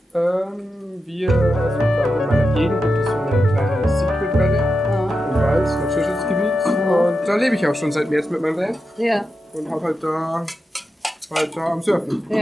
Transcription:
1.28 D2 B4, darbuka dum
1.41 A4, darbuka tek
1.53 F#3 A3 D4 F#4 B4 C#5
1.60 B4
1.67 C#5
1.79 A1 D5, darbuka tek
1.94 darbuka tek
2.04 F#3 A3 D4 F#4 B4, darbuka tek
2.19 C#5
2.30 D2 D5, darbuka dum
2.44 C#5, darbuka tek
2.54 F#3 A3 D4 F#4 B4, darbuka tek
2.68 A4
2.81 A1 A4, darbuka tek
2.94 darbuka tek
3.06 F#3 A3 D4 F#4, darbuka tek
3.31 G1 B4, darbuka dum
3.44 A4, darbuka tek
3.57 G3 B3 D4 G4 B4, darbuka tek
3.69 C#5
3.76 B4
3.83 D2 C#5, darbuka tek
3.97 darbuka tek
4.07 G3 B3 D4 G4 D5, darbuka tek
4.33 D2 D5, darbuka dum
4.58 F#3 A3 D4 F#4, darbuka tek
4.73 darbuka tek
4.83 A1, darbuka tek
4.99 darbuka tek
5.08 F#3 A3 D4 F#4, darbuka tek
5.24 darbuka tek
5.31 D2 F#3 A3 D5, darbuka dum
5.36 D4 F#4

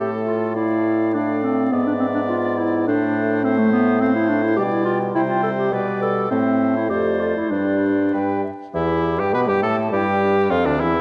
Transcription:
Already playing: A2 A3 G4 A4 E5
0.26 F4
0.55 A3 E4 D5 F5
1.14 A3 D4 D5 F5
1.44 C4
1.72 G#2 B3 D5 E5
1.87 D4
2.00 C4
2.15 D4
2.29 F4
2.58 E4
2.87 A2 A3 D4 C5 E5
3.44 A3 C4 C5 E5
3.58 A3
3.72 B3
4.00 A3 C4 C5 F5
4.15 E4
4.29 D4
4.43 E4
4.56 B2 G3 G4 D5 G5
4.72 E4
4.85 F4
5.15 C3 G3 E4 C5 G5
5.29 F4
5.43 A4
5.58 G4
5.72 B2 G3 B4 D5 G5
6.02 A4
6.30 A2 A3 C4 C5 E5
6.77 E4
6.89 F2 A3 G4 C5 D5
7.20 F4
7.37 E4
7.50 G2 G3 D4 C5 D5
8.12 G2 G3 B4 G5
8.43 E5
8.73 E2 E3 E4 G4 E5
9.19 G2 G3 G4 G5
9.34 B2 B3 B4 B5
9.48 G2 G3 G4 G5
9.62 A2 A3 A4 A5
9.91 G2 G3 E4 G4
9.96 G5
10.21 D4
10.51 F2 F3 C4 F4 F5
10.65 D2 D3 D4 D5
10.80 E2 E3 E4 E5

